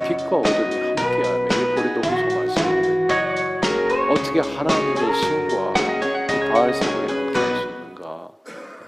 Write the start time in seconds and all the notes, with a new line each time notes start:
Already playing: F#1 F#2 C#5 D#5 F#5
0.19 closed hi-hat
0.43 F#3 B3 D#4 F#4 D#5, snare, closed hi-hat
0.71 closed hi-hat
0.97 B1 B2 B4, kick, closed hi-hat
1.24 closed hi-hat
1.49 F#3 B3 D#4 F#4 B4, snare, closed hi-hat
1.76 D#4 F#4 G#4, closed hi-hat
2.03 A#1 D#3 F#4, kick, closed hi-hat
2.30 closed hi-hat
2.56 G#1 E3 F#4, snare, closed hi-hat
2.83 closed hi-hat
3.09 F#1 F#3 C#5 D#5 F#5, kick, closed hi-hat
3.35 C#5, closed hi-hat
3.62 F#3 A#3 C#4 G#4 A#4, snare, closed hi-hat
3.90 C#5, closed hi-hat
4.16 C#2 C#3, kick, closed hi-hat
4.43 closed hi-hat
4.69 F#3 A#3 C#4 G#4 C#5, snare, closed hi-hat
4.95 C#4 G#4 A#4, closed hi-hat
5.22 F#1 F#3, kick, closed hi-hat
5.49 closed hi-hat
5.75 F#3 A#3 C#4 G#4 F#5, snare, closed hi-hat
5.89 D#5
6.02 C#4 G#4 C#5, closed hi-hat
6.15 F#5
6.29 C#2 C#3 D#5, kick, closed hi-hat
6.42 C#5
6.55 F#5, closed hi-hat
6.69 D#5
6.81 F#3 A#3 C#4 G#4 C#5, snare, closed hi-hat
7.08 C#4 G#4 B4, closed hi-hat
7.34 B1 B2 F#3 B3 D#4 F#4 B4, kick, crash